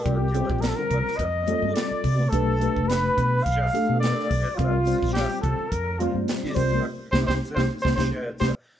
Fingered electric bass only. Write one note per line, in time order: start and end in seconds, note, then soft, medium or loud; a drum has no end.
0.05 0.40 C2 medium
0.49 0.72 A#1 medium
0.90 1.03 C2 medium
1.19 1.53 F2 medium
1.62 1.73 G2 medium
1.91 muted fingered electric bass stroke soft
2.04 2.26 C3 medium
2.32 2.67 B1 medium
2.76 3.08 F1 medium
3.17 3.39 B2 medium
3.46 3.68 B1 medium
3.89 4.12 B2 medium
4.31 4.43 B1 medium
4.59 4.93 C2 medium
5.02 5.24 A#1 medium
5.43 5.56 C2 medium
5.72 6.06 F2 medium
6.14 6.25 G2 medium
6.43 muted fingered electric bass stroke soft
6.56 6.78 C2 medium
7.13 7.24 C2 medium
7.28 7.38 C2 medium
7.56 7.66 C2 medium
7.85 7.94 C2 medium
7.97 8.09 C2 medium
8.41 8.51 C2 medium